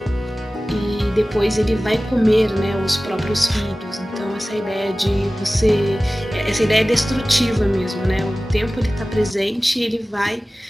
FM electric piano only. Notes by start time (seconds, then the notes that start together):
0.06 B2 B3 D#4 F#4 D#5
0.54 B3 D#4 F#4 G#4
1.62 B3 D#4 F#4 D#5
2.56 A#3 F#4 G#4 C#5
3.04 A#3 F#4 G#4 D#5
4.12 A#3 F#4 G#4 D5
4.20 D#5
4.44 F#5
4.65 G#5
4.86 A#5
5.06 G#2 B3 F#4 G#4 D#5
5.69 B3 F#4 G#4 A#4
7.56 G#2 B3 F#4 G#4 D#5
8.19 B3 F#4 G#4 F#5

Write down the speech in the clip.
e depois ele vai comer né, os próprios filhos. Então essa ideia de você, essa ideia é destrutiva mesmo, né? O tempo ele está presente e ele vai